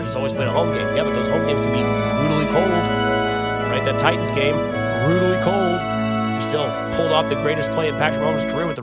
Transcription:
0.00 0.31 A1 medium
0.00 0.31 A2 medium
0.00 0.17 E3 medium
0.00 0.38 E3 soft
0.00 0.17 A3 medium
0.00 0.17 A3 soft
0.00 0.18 A3 medium
0.00 0.33 A3 medium
0.00 0.18 E4 medium
0.00 0.33 E4 medium
0.00 0.90 E4 medium
0.00 0.39 A4 medium
0.00 0.35 C#5 medium
0.00 0.19 E5 medium
0.00 1.42 E5 medium
0.00 0.35 A5 medium
0.00 0.39 A5 medium
0.18 0.39 A3 medium
0.34 4.68 A1 medium
0.34 4.68 A2 medium
0.34 4.26 A2 medium
0.34 4.67 E3 medium
0.34 4.67 G#3 medium
0.34 1.43 G#3 medium
0.34 4.68 B3 medium
0.34 4.67 E4 medium
0.34 1.42 E4 medium
0.34 0.57 B4 medium
0.34 1.43 D5 medium
0.34 4.68 E5 medium
0.34 4.74 B5 medium
0.34 0.54 B5 medium
0.54 3.80 E3 soft
0.54 0.74 D5 medium
0.54 0.72 D6 medium
0.71 3.61 B3 soft
0.71 0.94 C#5 medium
0.71 0.89 C#6 medium
0.88 3.43 E4 medium
0.88 1.07 D6 medium
0.93 1.12 D5 medium
1.07 3.25 G#4 medium
1.07 1.46 C#5 medium
1.07 1.43 C#6 medium
1.26 3.06 B4 medium
1.43 3.58 G#3 medium
1.43 3.58 E4 medium
1.43 2.54 D5 loud
1.43 1.78 E5 medium
1.43 1.79 E5 medium
1.43 2.49 D6 medium
1.62 1.97 G#5 medium
1.79 2.16 E5 medium
1.79 2.15 F#5 medium
1.99 2.33 G#5 medium
2.17 2.52 E5 medium
2.17 2.50 E5 medium
2.34 2.69 G#5 medium
2.51 2.88 D5 medium
2.51 2.87 E5 medium
2.51 3.64 F#5 loud
2.51 3.62 F#6 loud
2.71 4.75 G#5 medium
2.88 3.25 C#5 medium
2.88 5.80 E5 medium
3.07 4.75 B4 medium
3.25 4.75 G#4 medium
3.25 4.72 D5 medium
3.44 5.26 E4 medium
3.62 4.70 G#3 medium
3.62 3.97 B3 medium
3.62 4.70 E4 medium
3.62 4.36 E5 medium
3.62 4.36 E6 medium
3.81 4.16 E3 medium
3.99 4.33 B3 soft
4.17 4.53 E3 medium
4.35 4.74 B3 medium
4.35 4.73 D5 medium
4.35 4.73 D6 medium
4.54 4.75 E3 medium
4.71 8.77 A1 medium
4.71 8.62 A2 medium
4.71 8.77 A2 medium
4.71 8.77 E3 medium
4.71 5.79 A3 medium
4.71 8.77 A3 medium
4.71 8.77 C#4 medium
4.71 5.78 E4 medium
4.71 8.77 E4 medium
4.71 5.46 C#5 loud
4.71 8.77 E5 medium
4.71 6.88 F#5 medium
4.71 5.43 C#6 medium
4.71 8.77 C#6 medium
4.91 8.01 E3 soft
5.09 7.83 A3 soft
5.27 5.62 E4 soft
5.45 7.46 A4 soft
5.45 5.83 F#5 medium
5.45 5.80 F#6 medium
5.63 7.65 E4 soft
5.79 6.90 A3 medium
5.79 6.90 E4 medium
5.79 6.16 E5 medium
5.79 6.54 E5 medium
5.79 6.54 E6 medium
5.98 6.34 A5 medium
6.17 6.53 E5 medium
6.36 6.72 A5 medium
6.54 6.76 D5 medium
6.54 6.91 E5 medium
6.54 6.73 D6 medium
6.73 6.94 B4 medium
6.73 7.10 A5 medium
6.73 6.93 B5 medium
6.92 8.00 A3 medium
6.92 8.00 E4 medium
6.92 7.31 C#5 medium
6.92 7.28 E5 medium
6.92 8.77 E5 medium
6.92 7.29 C#6 medium
7.11 8.77 A5 medium
7.29 7.48 D5 medium
7.29 8.77 E5 medium
7.29 7.47 D6 medium
7.47 8.77 A4 medium
7.47 7.68 C#5 medium
7.47 7.65 C#6 medium
7.65 8.77 E4 medium
7.65 8.06 B4 medium
7.65 8.02 B5 medium
7.84 8.20 A3 medium
8.03 8.38 E3 soft
8.03 8.77 A3 medium
8.03 8.77 E4 medium
8.03 8.77 C#5 medium
8.03 8.77 C#6 medium
8.39 8.75 E3 medium
8.58 8.77 A3 soft

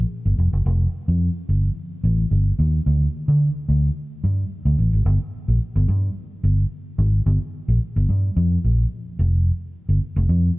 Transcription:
0.25 0.35 G1 medium
0.38 0.49 F1 medium
0.53 0.62 F#1 medium
0.66 0.86 F1 loud
1.08 1.28 F2 medium
1.49 1.69 G1 medium
2.04 2.24 A1 medium
2.31 2.51 G1 medium
2.59 2.79 D#2 medium
2.86 3.06 D2 medium
3.28 3.48 D3 medium
3.69 3.89 D2 medium
4.24 4.44 G2 medium
4.65 4.75 D2 medium
4.78 4.89 A1 medium
4.93 5.03 G#1 medium
5.06 5.17 G1 loud
5.48 5.58 A#1 medium
5.76 5.85 G1 loud
5.88 6.09 G2 loud
6.43 6.64 G1 medium
6.98 7.19 G#1 loud
7.26 7.37 G1 loud
7.68 7.78 A#1 medium
7.96 8.06 G1 loud
8.09 8.29 G2 medium
8.37 8.57 F2 loud
8.64 8.84 A#1 medium
9.19 9.50 F1 loud
9.89 9.98 G1 medium
10.16 10.26 F1 loud
10.29 10.49 F2 loud

